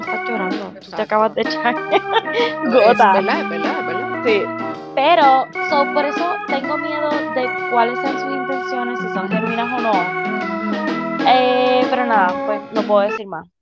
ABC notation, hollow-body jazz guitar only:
X:1
M:4/4
L:1/8
Q:"Swing" 1/4=127
K:G#m
V:1 name="Hollow-body jazz guitar"
z [F,^B,D] z6 | z [^E,^B,D] z6 | z3 [D,A,C=G]3 z2 | [F,B,D] z2 [F,B,D] z4 |
z2 [D,=A,CF] z4 [B,EG] | [K:C#m] z3 [G,B,E] z2 [G,B,E] z | z3 [G,B,^E] z2 [G,B,E] z |]